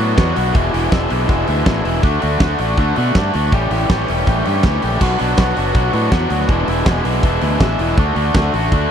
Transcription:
Already playing: overdriven electric guitar B2
0.00 fingered electric bass A2, overdriven electric guitar F#3 B3 D4 F#4
0.16 fingered electric bass E2, overdriven electric guitar B2 F#3 B3 D4 F#4, kick, snare
0.35 fingered electric bass B1, overdriven electric guitar B2 F#3 B3 D4 F#4, open hi-hat
0.54 fingered electric bass E1, overdriven electric guitar E2 B2 E3 G#3 D4 E4, kick
0.72 fingered electric bass E1, overdriven electric guitar E2 B2 E3 G#3 D4 E4, open hi-hat
0.90 fingered electric bass E1, overdriven electric guitar E2 B2 E3 G#3 D4 E4, kick, snare
1.09 fingered electric bass B1, overdriven electric guitar E2 B2 E3 G#3 D4 E4, open hi-hat
1.27 fingered electric bass E1, overdriven electric guitar E2 B2 E3 G#3 D4 E4, kick
1.46 fingered electric bass D2, overdriven electric guitar E2 B2 E3 G#3 D4 E4, open hi-hat
1.65 fingered electric bass A1, overdriven electric guitar E2 B2 E3 G#3 D4 E4, kick, snare
1.83 fingered electric bass E1, overdriven electric guitar E2 B2 E3 G#3 D4 E4, open hi-hat
2.03 fingered electric bass D2, overdriven electric guitar D3 A3 D4 F#4, kick
2.21 fingered electric bass D2, overdriven electric guitar D3 A3 D4 F#4, open hi-hat
2.40 fingered electric bass D2, overdriven electric guitar D3 A3 D4 F#4, kick, snare
2.59 fingered electric bass A1, overdriven electric guitar D3 A3 D4 F#4, open hi-hat
2.77 fingered electric bass D2, overdriven electric guitar D3 A3 D4 F#4, kick
2.96 fingered electric bass B2, overdriven electric guitar D3 A3 D4 F#4, open hi-hat
3.15 fingered electric bass G2, overdriven electric guitar D3 A3 D4 F#4, kick, snare
3.34 fingered electric bass D2, overdriven electric guitar D3 A3 D4 F#4, open hi-hat
3.52 fingered electric bass A1, overdriven electric guitar A2 E3 G3 C#4 G4, kick
3.71 fingered electric bass A1, overdriven electric guitar A2 E3 G3 C#4 G4, open hi-hat
3.89 fingered electric bass A1, overdriven electric guitar A2 E3 G3 C#4 G4, kick, snare
4.08 fingered electric bass E1, overdriven electric guitar A2 E3 G3 C#4 G4, open hi-hat
4.26 fingered electric bass A1, overdriven electric guitar A2 E3 G3 C#4 G4, kick
4.45 fingered electric bass G2, overdriven electric guitar A2 E3 G3 C#4 G4, open hi-hat
4.63 fingered electric bass D2, overdriven electric guitar A2 E3 G3 C#4 G4, kick, snare
4.82 fingered electric bass A#1, overdriven electric guitar A2 E3 G3 C#4 G4, open hi-hat
4.92 snare
5.01 fingered electric bass B1, overdriven electric guitar B2 F#3 B3 D4 F#4, kick, crash
5.19 fingered electric bass B1, overdriven electric guitar B2 F#3 B3 D4 F#4, open hi-hat
5.38 fingered electric bass B1, overdriven electric guitar B2 F#3 B3 D4 F#4, kick, snare
5.56 fingered electric bass F#1, overdriven electric guitar B2 F#3 B3 D4 F#4, open hi-hat
5.74 fingered electric bass B1, overdriven electric guitar B2 F#3 B3 D4 F#4, kick
5.93 fingered electric bass A2, overdriven electric guitar B2 F#3 B3 D4 F#4, open hi-hat
6.11 fingered electric bass E2, overdriven electric guitar B2 F#3 B3 D4 F#4, kick, snare
6.30 fingered electric bass D2, overdriven electric guitar B2 F#3 B3 D4 F#4, open hi-hat
6.40 snare
6.49 fingered electric bass E1, overdriven electric guitar E2 B2 E3 G#3 D4 E4, kick
6.66 fingered electric bass E1, overdriven electric guitar E2 B2 E3 G#3 D4 E4, open hi-hat
6.85 fingered electric bass E1, overdriven electric guitar E2 B2 E3 G#3 D4 E4, kick, snare
7.04 fingered electric bass B1, overdriven electric guitar E2 B2 E3 G#3 D4 E4, open hi-hat
7.23 fingered electric bass E1, overdriven electric guitar E2 B2 E3 G#3 D4 E4, kick
7.41 fingered electric bass D2, overdriven electric guitar E2 B2 E3 G#3 D4 E4, open hi-hat
7.60 fingered electric bass A1, overdriven electric guitar E2 B2 E3 G#3 D4 E4, kick, snare
7.79 fingered electric bass E1, overdriven electric guitar E2 B2 E3 G#3 D4 E4, open hi-hat
7.89 snare
7.97 fingered electric bass D2, overdriven electric guitar D3 A3 D4 F#4, kick
8.16 fingered electric bass D2, overdriven electric guitar D3 A3 D4 F#4, open hi-hat
8.35 fingered electric bass D2, overdriven electric guitar D3 A3 D4 F#4, kick, snare
8.54 fingered electric bass A1, overdriven electric guitar D3 A3 D4 F#4, open hi-hat
8.72 fingered electric bass D2, overdriven electric guitar D3 A3 D4 F#4, kick

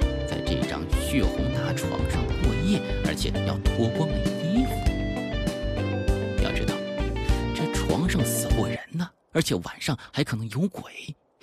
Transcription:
Already playing: analog synth pad D3 C4 D4 E4, fm electric piano G4 A4 A#4
0.00 fretless electric bass C2, fm electric piano C4 D4 E4 A#4, lead electric guitar D5, kick, closed hi-hat
0.16 muted clean electric guitar stroke
0.31 fm electric piano C4 D4 E4 G4, clean electric guitar D4, closed hi-hat
0.47 fretless electric bass C2, clean electric guitar C4
0.61 fm electric piano C4 D4 E4 G4, lead electric guitar E5, muted clean electric guitar stroke, snare, closed hi-hat
0.92 fretless electric bass D2, fm electric piano C4 D4 E4 G4, clean electric guitar C4, lead electric guitar D5, kick, closed hi-hat
1.08 clean electric guitar G3
1.21 fm electric piano C4 D4 E4 G4, kick, snare
1.38 fretless electric bass C2, clean electric guitar A3
1.52 fretless electric bass C3, fm electric piano C4 D4 E4 A#4, muted clean electric guitar stroke, high tom
1.68 clean electric guitar C4, high tom
1.73 lead electric guitar C5
1.82 fm electric piano C4 D4 E4 A#4, mid tom
1.99 fretless electric bass C2, mid tom
2.12 fretless electric bass F1, fm electric piano C4 D4 E4 G4, clean electric guitar C4, lead electric guitar A4, floor tom
2.29 fretless electric bass F#1, lead electric guitar A#4, floor tom
2.43 fretless electric bass G1, analog synth pad B2 G3 D4, fm electric piano G3 B3 D4 G4, lead electric guitar B4, kick, crash
2.59 muted clean electric guitar stroke
2.74 fm electric piano G3 B3 D4 G4, clean electric guitar A3, closed hi-hat
2.89 fretless electric bass G1, clean electric guitar G3
3.04 fm electric piano G3 B3 D4 G4, muted clean electric guitar stroke, snare, closed hi-hat, tambourine
3.20 fretless electric bass G1
3.34 fretless electric bass G2, fm electric piano G3 B3 D4 G4, clean electric guitar A3, lead electric guitar D5, closed hi-hat
3.50 clean electric guitar A3
3.65 fretless electric bass G2, fm electric piano G3 B3 D4 A4, lead electric guitar D5, muted clean electric guitar stroke, kick, closed hi-hat
3.95 fm electric piano G3 B3 D4 G4, clean electric guitar G3, closed hi-hat
4.10 fretless electric bass A1, clean electric guitar A3
4.25 fm electric piano G3 B3 D4 G4, clean electric guitar G3, snare, closed hi-hat, tambourine
4.40 muted clean electric guitar stroke
4.55 fretless electric bass F#1, fm electric piano G3 B3 D4 G4, lead electric guitar F5, open hi-hat
4.71 clean electric guitar A3
4.85 fretless electric bass G1, fm electric piano G3 B3 D4 E4, lead electric guitar E5, kick, closed hi-hat
5.01 muted clean electric guitar stroke
5.16 fm electric piano G3 B3 D4 A4, clean electric guitar B3, closed hi-hat
5.32 fretless electric bass G1, clean electric guitar A3, lead electric guitar D5
5.46 fm electric piano G3 B3 D4 G4, muted clean electric guitar stroke, snare, closed hi-hat, tambourine
5.62 fretless electric bass G1
5.77 fretless electric bass G2, fm electric piano G3 B3 D4 F4, clean electric guitar B3, lead electric guitar C5, closed hi-hat
5.93 clean electric guitar B3
6.07 fretless electric bass G2, fm electric piano G3 B3 D4 G4, kick, closed hi-hat
6.22 clean electric guitar A3
6.38 fm electric piano G3 B3 D4 E4, lead electric guitar B4, muted clean electric guitar stroke, kick, closed hi-hat
6.53 fretless electric bass G1, clean electric guitar G3
6.68 fm electric piano G3 B3 D4 G4, lead electric guitar D5, snare, closed hi-hat, tambourine
6.98 fretless electric bass A1, fm electric piano G3 B3 D4 G4, clean electric guitar D4, lead electric guitar G4, open hi-hat
7.16 lead electric guitar A4
7.29 fretless electric bass A#1, analog synth pad G3 A#3, fm electric piano A#3 D4 F4 G4, lead electric guitar A#4, kick, closed hi-hat
7.44 muted clean electric guitar stroke
7.59 clean electric guitar A3, fm electric piano A#3 D4 F4 A#4, closed hi-hat
7.74 fretless electric bass A#1, clean electric guitar G3
7.89 fm electric piano A#3 D4 F4 G4, muted clean electric guitar stroke, snare, closed hi-hat, tambourine
8.05 fretless electric bass A#1
8.20 fretless electric bass A#2, clean electric guitar A3, fm electric piano A#3 D4 F4 G4, lead electric guitar D5, closed hi-hat
8.35 clean electric guitar A3
8.50 fretless electric bass A#2, fm electric piano A#3 D4 F4 G4, lead electric guitar D5, muted clean electric guitar stroke, kick, closed hi-hat

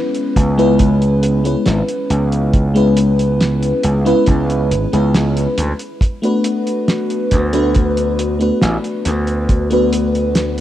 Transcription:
Already playing: fm electric piano G#3 B3 C#4 E4 B4
0.14 closed hi-hat
0.36 slap bass C#2, kick, closed hi-hat
0.58 fm electric piano G#3 B3 C#4 E4 B4, closed hi-hat
0.79 kick, closed hi-hat
1.02 closed hi-hat
1.23 closed hi-hat
1.44 fm electric piano G#3 B3 C#4 E4 B4, closed hi-hat
1.66 slap bass G#1, snare, closed hi-hat
1.88 closed hi-hat
2.10 slap bass C#2, closed hi-hat
2.32 closed hi-hat
2.53 kick, closed hi-hat
2.74 fm electric piano G#3 B3 C#4 E4 B4, closed hi-hat
2.97 closed hi-hat
3.19 closed hi-hat
3.41 snare, closed hi-hat
3.63 closed hi-hat
3.83 slap bass C#2, closed hi-hat
4.05 fm electric piano G#3 B3 C#4 E4 B4, closed hi-hat
4.26 slap bass C#2, kick, closed hi-hat
4.50 closed hi-hat
4.71 slap bass G#1, closed hi-hat
4.92 slap bass C#2, fm electric piano G#3 B3 C#4 E4 B4, closed hi-hat
5.15 snare, closed hi-hat
5.37 closed hi-hat
5.58 slap bass D2, closed hi-hat
5.79 closed hi-hat
6.01 kick, closed hi-hat
6.22 fm electric piano A3 B3 D4 F#4 B4, closed hi-hat
6.44 closed hi-hat
6.67 closed hi-hat
6.88 snare, closed hi-hat
7.10 closed hi-hat
7.31 slap bass D2, kick, closed hi-hat
7.53 fm electric piano A3 B3 D4 F#4 B4, closed hi-hat
7.75 kick, closed hi-hat
7.97 closed hi-hat
8.19 closed hi-hat
8.39 fm electric piano A3 B3 D4 F#4 B4, closed hi-hat
8.62 slap bass A1, snare, closed hi-hat
8.84 closed hi-hat
9.05 slap bass D2, closed hi-hat
9.27 closed hi-hat
9.49 kick, closed hi-hat
9.70 fm electric piano A3 B3 D4 F#4 B4, closed hi-hat
9.92 closed hi-hat
10.15 closed hi-hat
10.35 snare, closed hi-hat

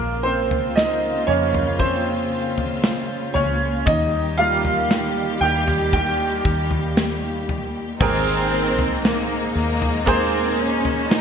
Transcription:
Already playing: fingered electric bass A#1, string section C#3 A#3 F4, grand piano A#3 A#4
0.23 grand piano C4 C5
0.51 fingered electric bass C#2, floor tom
0.75 grand piano D#4 D#5, snare
1.27 fingered electric bass F2, grand piano C#3 A#3 C#4 C#5
1.54 floor tom
1.79 grand piano C4 C5, kick
2.58 floor tom
2.84 snare
3.34 fingered electric bass C#2, grand piano C#4 C#5, floor tom
3.85 fingered electric bass D#2, string section D#3 G3 G4, grand piano D#4 D#5, kick, floor tom
4.38 grand piano D#3 G3 A#3 F4 F5
4.65 floor tom
4.91 snare
5.41 fingered electric bass D#2, grand piano G4 G5
5.68 floor tom
5.93 grand piano G4 G5, kick, floor tom
6.45 fingered electric bass D#2, kick
6.71 floor tom
6.97 snare
7.49 floor tom
7.99 fingered electric bass G#1, grand piano G#2 D#3 C4 G#4 A#4, string section A#2 G#3 A#3 D#4, cello section C4, kick, floor tom, crash
8.78 fingered electric bass C2, floor tom
9.04 cello section A#3, snare
9.55 fingered electric bass D#2, cello section A#3
9.82 floor tom
10.06 grand piano A#3 G#4 C5, cello section C4, kick
10.58 cello section C#4
10.85 floor tom
11.11 cello section D#4, snare

